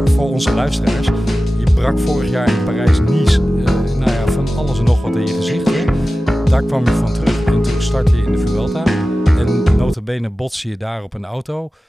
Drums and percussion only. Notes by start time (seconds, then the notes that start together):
0.07 kick, closed hi-hat, tambourine
0.47 closed hi-hat, tambourine
0.67 tambourine
0.86 snare, closed hi-hat, tambourine
1.27 snare, closed hi-hat, tambourine
1.46 closed hi-hat, tambourine
1.67 kick, closed hi-hat, tambourine
2.06 closed hi-hat, tambourine
2.27 tambourine
2.47 snare, closed hi-hat, tambourine
2.87 kick, closed hi-hat, tambourine
3.08 tambourine
3.27 kick, closed hi-hat, tambourine
3.67 closed hi-hat, tambourine
3.87 tambourine
4.07 snare, closed hi-hat, tambourine
4.47 closed hi-hat, tambourine
4.67 closed hi-hat, tambourine
4.87 kick, closed hi-hat, tambourine
5.27 closed hi-hat, tambourine
5.47 tambourine
5.66 snare, closed hi-hat, tambourine
6.07 closed hi-hat, tambourine
6.26 tambourine
6.47 kick, closed hi-hat, tambourine
6.86 closed hi-hat, tambourine
7.07 tambourine
7.26 snare, closed hi-hat, tambourine
7.67 snare, closed hi-hat, tambourine
7.87 closed hi-hat, tambourine
8.07 kick, closed hi-hat, tambourine
8.47 closed hi-hat, tambourine
8.67 tambourine
8.86 snare, closed hi-hat, tambourine
9.26 kick, closed hi-hat, tambourine
9.47 tambourine
9.66 kick, closed hi-hat, tambourine